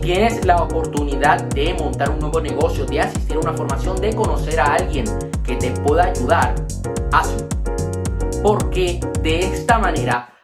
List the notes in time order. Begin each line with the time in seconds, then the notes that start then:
0.02 closed hi-hat, high conga
0.15 B1, closed hi-hat
0.30 C#4 D#4 F#4 A#4, muted fingered electric bass stroke, closed hi-hat, low conga
0.42 F#2, kick, closed hi-hat
0.57 closed hi-hat, low conga
0.68 B1 C#4 D#4 F#4 A#4, closed hi-hat
0.84 closed hi-hat, high conga
0.97 kick, closed hi-hat
1.11 C#4 D#4 F#4 A#4, closed hi-hat
1.24 B2, closed hi-hat, high conga, low conga
1.39 closed hi-hat
1.51 kick, closed hi-hat
1.65 B1 C#4 D#4 F#4 A#4, closed hi-hat
1.78 B1, closed hi-hat
1.93 B2, closed hi-hat
2.06 B1 C#4 D#4 F#4 A#4, kick, closed hi-hat
2.21 closed hi-hat, high conga
2.34 B1, closed hi-hat
2.47 C#4 D#4 F#4 A#4, muted fingered electric bass stroke, closed hi-hat, low conga
2.61 F#2, kick, closed hi-hat
2.75 closed hi-hat, low conga
2.86 B1 C#4 D#4 F#4 A#4, closed hi-hat
3.03 closed hi-hat, high conga
3.15 kick, closed hi-hat
3.29 C#4 D#4 F#4 A#4, muted fingered electric bass stroke, closed hi-hat
3.42 B2, closed hi-hat, high conga
3.57 closed hi-hat
3.70 kick, closed hi-hat
3.83 B1 C#4 D#4 F#4 B4, closed hi-hat
3.97 B1, closed hi-hat
4.12 B2, closed hi-hat
4.24 F#1 C#4 F4 G#4 A#4, kick, closed hi-hat
4.39 closed hi-hat, high conga
4.51 F#1, open hi-hat
4.66 C#4 F4 G#4 A#4, closed hi-hat, low conga
4.79 C#2, kick, closed hi-hat
4.93 closed hi-hat, low conga
5.06 F#1 C#4 F4 G#4 A#4, open hi-hat
5.21 closed hi-hat, high conga
5.34 kick, closed hi-hat
5.48 C#4 F4 G#4 A#4, closed hi-hat
5.60 F#2, open hi-hat, high conga, low conga
5.76 closed hi-hat
5.88 kick, closed hi-hat
6.02 F#1 C#4 F4 G#4 A#4, closed hi-hat
6.15 F#1, open hi-hat
6.29 F#2, closed hi-hat
6.42 F#1 C#4 F4 G#4 A#4, kick, closed hi-hat
6.56 closed hi-hat, high conga
6.69 F#1, open hi-hat
6.84 C#4 F4 G#4 A#4, muted fingered electric bass stroke, closed hi-hat, low conga
6.97 C#2, kick, closed hi-hat
7.12 closed hi-hat, low conga
7.23 F#1 C#4 F4 G#4 A#4, open hi-hat
7.39 closed hi-hat, high conga
7.51 kick, closed hi-hat
7.65 C#4 F4 G#4 A#4, muted fingered electric bass stroke, closed hi-hat
7.78 F#2, open hi-hat, high conga
7.93 closed hi-hat
8.05 kick, closed hi-hat
8.20 F#1 C#4 D#4 F#4 A#4, closed hi-hat
8.32 B1, open hi-hat
8.47 B2, closed hi-hat
8.59 B1 C#4 D#4 F#4 A#4, kick, closed hi-hat
8.75 closed hi-hat, high conga
8.87 B1, open hi-hat
9.01 C#4 D#4 F#4 A#4, closed hi-hat, low conga
9.15 F#2, kick, closed hi-hat
9.29 closed hi-hat, low conga
9.41 B1 C#4 D#4 F#4 A#4, open hi-hat
9.56 closed hi-hat, high conga
9.69 kick, closed hi-hat
9.83 C#4 D#4 F#4 A#4, closed hi-hat
9.96 B2, open hi-hat, high conga, low conga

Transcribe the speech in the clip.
tienes la oportunidad de montar un nuevo negocio, de asistir a una formación, de conocer a alguien que te pueda ayudar, hazlo. Porque de esta manera